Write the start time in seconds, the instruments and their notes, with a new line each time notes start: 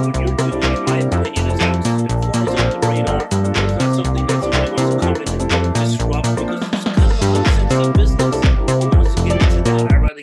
Already playing: analog synth bass C3
0.02 clean electric guitar A#3 E4 G4, shaker
0.14 analog synth bass C2, closed hi-hat, shaker
0.27 clean electric guitar A#3 E4 G4, closed hi-hat
0.38 analog synth bass C3, clean electric guitar G3 A#3 E4 G4, cross-stick, open hi-hat, shaker
0.51 analog synth bass C2, grand piano G3 C4 D4 E4 D5, clean electric guitar A#3 E4 G4, shaker
0.63 analog synth bass C2, clean electric guitar G3 A#3 E4 G4, clap, closed hi-hat, shaker
0.76 closed hi-hat
0.87 analog synth bass C3, grand piano G3 C4 D4 E4 A#4, open hi-hat, shaker
1.00 closed hi-hat, shaker
1.11 analog synth bass F2, clean electric guitar E3 C4 E4 A4, grand piano G3 C4 E4 F4 A4, closed hi-hat, shaker
1.24 clean electric guitar C4 E4 A4, cross-stick, closed hi-hat
1.36 analog synth bass F1, clean electric guitar E3 C4 E4 A4, open hi-hat, shaker
1.49 grand piano G3 C4 E4 A4, clean electric guitar C4 E4 A4, shaker
1.60 analog synth bass F2, clean electric guitar E3 C4 E4 A4, clap, closed hi-hat, shaker
1.74 closed hi-hat
1.84 analog synth bass A#2, clean electric guitar F3 A#3 D4 A4, open hi-hat, shaker
1.98 clean electric guitar A#3 D4 A4, shaker
2.09 analog synth bass A#1, closed hi-hat, shaker
2.22 clean electric guitar A#3 D4 A4, closed hi-hat
2.33 analog synth bass A#2, clean electric guitar F3 A#3 D4 A4, open hi-hat, shaker
2.46 analog synth bass A#1, grand piano A#3 C4 D4 F4 C5, clean electric guitar A#3 D4 A4, cross-stick, shaker
2.58 analog synth bass A#1, clean electric guitar F3 A#3 D4 A4, clap, closed hi-hat, shaker
2.71 closed hi-hat
2.82 analog synth bass A#2, grand piano A#3 C4 D4 F4 A4, cross-stick, open hi-hat, shaker
2.96 closed hi-hat, shaker
3.06 analog synth bass G1, clean electric guitar F3 A#3 D4 A4, grand piano G3 A#3 D4 F4 A4, closed hi-hat, shaker
3.20 clean electric guitar A#3 D4 A4, cross-stick, closed hi-hat
3.31 analog synth bass G2, clean electric guitar F3 A#3 D4 A4, open hi-hat, shaker
3.44 grand piano G3 A#3 D4 F4 A4, clean electric guitar A#3 D4 A4, shaker
3.55 analog synth bass G1, clean electric guitar F3 A#3 D4 A4, clap, closed hi-hat, shaker
3.69 closed hi-hat
3.79 analog synth bass C3, clean electric guitar E3 A#3 C4 G4, open hi-hat, shaker
3.93 clean electric guitar A#3 C4 G4, shaker
4.04 analog synth bass C2, closed hi-hat, shaker
4.17 clean electric guitar A#3 C4 G4, closed hi-hat
4.28 analog synth bass C3, clean electric guitar E3 A#3 C4 G4, cross-stick, open hi-hat, shaker
4.41 analog synth bass C2, grand piano G3 C4 D4 E4 D5, clean electric guitar A#3 C4 G4, shaker
4.53 analog synth bass C2, clean electric guitar E3 A#3 C4 G4, clap, closed hi-hat, shaker
4.67 closed hi-hat
4.78 analog synth bass C3, grand piano G3 C4 D4 E4 A#4, open hi-hat, shaker
4.91 closed hi-hat, shaker
5.02 analog synth bass F2, clean electric guitar E3 A3 C4, grand piano G3 C4 E4 F4 A4, closed hi-hat, shaker
5.15 cross-stick, closed hi-hat
5.26 analog synth bass F1, clean electric guitar E3 A3 C4, open hi-hat, shaker
5.39 grand piano G3 C4 E4 A4, clean electric guitar A3 C4, closed hi-hat, shaker
5.50 analog synth bass F2, clean electric guitar E3 A3 C4, clap, closed hi-hat, shaker
5.64 closed hi-hat
5.75 analog synth bass A#2, clean electric guitar F3 A3 D4, open hi-hat, shaker
5.88 clean electric guitar A3 D4, shaker
6.00 analog synth bass A#1, closed hi-hat, shaker
6.12 clean electric guitar A3 D4, closed hi-hat
6.23 analog synth bass A#2, clean electric guitar F3 A3 D4, open hi-hat, shaker
6.36 analog synth bass A#1, clean electric guitar A3 D4, grand piano A#3 C4 D4 F4 C5, cross-stick, shaker
6.48 clean electric guitar F3 A3 D4
6.62 snare
6.73 snare
6.86 snare
6.97 analog synth bass G1, clean electric guitar F3 A#3 D4 A4, grand piano G3 A#3 D4 F4 A4, kick, crash, shaker
7.11 cross-stick, closed hi-hat
7.21 analog synth bass G2, open hi-hat, shaker
7.34 grand piano G3 A#3 D4 F4 A4, clean electric guitar A#3 D4 A4, closed hi-hat, shaker
7.46 analog synth bass G1, clean electric guitar F3 A#3 D4 A4, kick, clap, shaker
7.59 clean electric guitar A#3 D4 A4, closed hi-hat
7.70 analog synth bass C3, clean electric guitar G3 A#3 E4 G4, open hi-hat, shaker
7.84 closed hi-hat, shaker
7.95 analog synth bass C2, kick, shaker
8.07 clean electric guitar A#3 E4 G4
8.19 analog synth bass C3, clean electric guitar G3 A#3 E4 G4, cross-stick, open hi-hat, shaker
8.32 analog synth bass C2, grand piano G3 C4 D4 E4 A4, clean electric guitar A#3 E4 G4, closed hi-hat, shaker
8.43 analog synth bass C2, clean electric guitar G3 A#3 E4, kick, clap, shaker
8.56 grand piano G3 C4 D4 E4 A#4, clean electric guitar A#3 E4 G4
8.68 analog synth bass C3, open hi-hat, shaker
8.80 clean electric guitar A#3 E4 G4, closed hi-hat, shaker
8.92 analog synth bass F2, clean electric guitar E3 C4 E4 A4, grand piano G3 C4 E4 F4 A4, kick, shaker
9.06 cross-stick, closed hi-hat
9.17 analog synth bass F1, open hi-hat, shaker
9.29 grand piano G3 C4 E4 A4, clean electric guitar C4 E4 A4, analog polysynth D5, closed hi-hat, shaker
9.41 analog synth bass F2, clean electric guitar E3 C4 E4 A4, kick, clap, shaker
9.54 closed hi-hat
9.65 analog synth bass A#2, clean electric guitar F3 A#3 D4 A4, open hi-hat, shaker
9.79 closed hi-hat, shaker
9.90 analog synth bass A#1, kick, shaker
10.02 clean electric guitar A#3 D4 A4